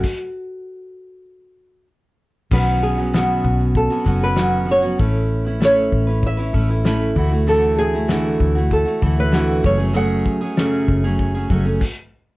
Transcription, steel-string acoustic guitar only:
\new Staff \with { instrumentName = "Steel-string acoustic guitar" } { \time 4/4 \key b \dorian \tempo 4 = 97 r1 | <b, dis fis b cis' fis'>8. <fis b cis' fis'>16 <b, dis fis b cis' fis'>4~ <b, dis fis b cis' fis'>16 <fis b cis' fis'>16 <fis b cis' fis'>8 <b, dis fis b cis' fis'>8 <fis b cis' fis'>16 <fis b cis' fis'>16 | <a cis' e' b'>8. <cis' e' b'>16 <a cis' e' b'>8. <cis' e' b'>8 <cis' e' b'>16 <a cis' e' b'>16 <cis' e' b'>16 <a cis' e' b'>8 <e a e' fis'>16 <a e' fis'>16 | <d e a e' fis'>8. <a e' fis'>16 <d e a e' fis'>8. <a e' fis'>8 <a e' fis'>16 <e a e' fis'>8 <d e a e' fis'>8 <fis a cis' gis'>16 <fis a cis' gis'>16 |
<fis, cis fis a cis' gis'>8. <fis a cis' gis'>16 <fis, cis fis a cis' gis'>8. <fis a cis' gis'>8 <fis a cis' gis'>16 <fis a cis' gis'>16 <fis a cis' gis'>16 r4 | }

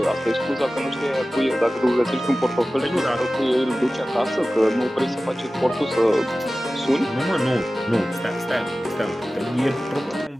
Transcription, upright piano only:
\new Staff \with { instrumentName = "Upright piano" } { \time 4/4 \key aes \major \tempo 4 = 163 <c c' c''>4 <ees ees' f'>4 <des des' des''>8 <g g' bes'>4 <ees ees' ees''>8~ | <ees ees' ees''>8 <aes aes' bes'>4 <des des' des''>4 <f f' aes'>8 <f f' aes'>4 | <c c' c''>4 <ees ees' f'>4 <des des' des''>8 <g g' bes'>4 <ees ees' ees''>8~ | <ees ees' ees''>8 <aes aes' bes'>4 <des des' des''>4 <f f' aes'>8 <f f' aes'>4 |
<c c' c''>4 <ees ees' f'>4 <des des' des''>8 <g g' bes'>4 <ees ees' ees''>8~ | <ees ees' ees''>8 <aes aes' bes'>4 <des des' des''>4 <f f' aes'>8 <f f' aes'>4 | <c c' c''>4 <ees ees' f'>4 <des des' des''>8 <g g' bes'>4 <ees ees' ees''>8 | }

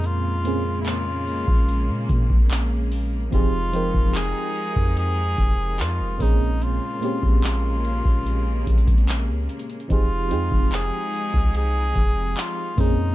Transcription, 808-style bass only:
\new Staff \with { instrumentName = "808-style bass" } { \clef bass \time 4/4 \key f \minor \tempo 4 = 73 f,4.~ f,16 bes,,8 bes,16 bes,16 bes,,4~ bes,,16 | f,,8. f,,8 r8 f,8. f,,8 f,16 f,,16 bes,,8~ | bes,,16 r8 bes,,4 bes,,8. bes,,8. des,16 r8 | f,,8 f,16 f,,8 r8 c,8. f,,8 r8 f,8 | }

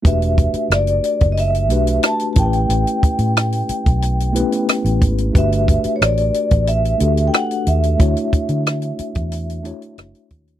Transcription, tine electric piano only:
\new Staff \with { instrumentName = "Tine electric piano" } { \time 4/4 \key e \dorian \tempo 4 = 90 <a d' fis' g' b'>4. r4 <a d' fis' g' b'>4 <a cis' e' g' ais' b'>8~ | <a cis' e' g' ais' b'>4 r4. <a b cis' e' g' b'>4 r8 | <a d' fis' g' b'>4. r4 <a d' fis' g' a'>4 r8 | <a d' e' fis' cis''>4. r4 <a d' e' fis' cis''>4 r8 | }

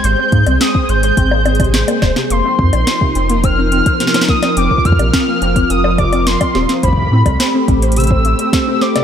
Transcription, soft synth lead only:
\new Staff \with { instrumentName = "Soft synth lead" } { \time 4/4 \key f \dorian \tempo 4 = 106 g'''4 ees'''8 g'''2 r8 | c'''2 f'''4. ees'''8 | d'''8 f'''4. ees'''8 d'''8 c'''8. r16 | b''4. r8 e'''4~ e'''16. e'''32 d'''8 | }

